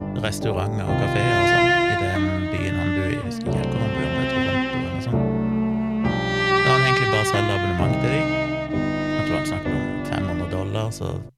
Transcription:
Already playing: grand piano G1 G2 D3 D4 G4 B4 B5, cello D4
0.41 grand piano D3 D4 G4
0.87 grand piano C2 D#3 C4 G4, cello F4
2.15 cello D#4
2.59 cello D4
3.25 cello A#3
3.46 grand piano C2 F#3 A3 D4, cello C4
5.12 grand piano C2 F#3 A3 D4, cello A3
6.03 grand piano B1 F3 G3 D4, cello G4
7.34 cello F4
7.79 grand piano C2 D#3 G3 C4, cello D#4
8.72 grand piano G1 G3 B3, cello D#4
9.65 grand piano G1 G3 B3, cello D4

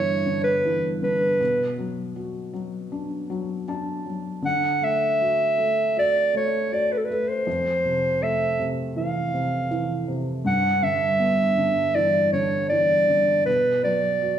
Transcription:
Already playing: felt piano G2 D3 E3 B3, clarinet C#5
0.26 felt piano D3
0.44 clarinet B4
0.65 felt piano E3
1.02 felt piano D3, clarinet B4
1.40 felt piano B2
1.78 felt piano F#3
2.16 felt piano F#4
2.53 felt piano F#3
2.92 felt piano D4
3.30 felt piano F#3
3.68 felt piano D4 A5
4.06 felt piano F#3
4.42 felt piano D3, clarinet F#5
4.82 felt piano A3, clarinet E5
5.21 felt piano F#4
5.57 felt piano A3
5.97 felt piano F#4, clarinet D5
6.33 felt piano A3, clarinet C#5
6.71 felt piano F#4, clarinet D5
6.93 clarinet B4
6.98 clarinet A4
7.05 clarinet B4
7.10 felt piano A3
7.29 clarinet C5
7.47 felt piano F2
7.85 felt piano C3
8.21 felt piano A3, clarinet E5
8.59 felt piano C3
8.96 felt piano E3, clarinet F5
9.34 felt piano C3
9.71 felt piano E3
10.08 felt piano C3
10.45 felt piano G2, clarinet F#5
10.83 felt piano D3, clarinet E5
11.19 felt piano B3
11.57 felt piano D3
11.95 felt piano E3, clarinet D5
12.33 felt piano D3, clarinet C#5
12.69 felt piano E3, clarinet D5
13.08 felt piano D3
13.46 felt piano B2, clarinet B4
13.83 felt piano F#3, clarinet D5
14.21 felt piano F#4

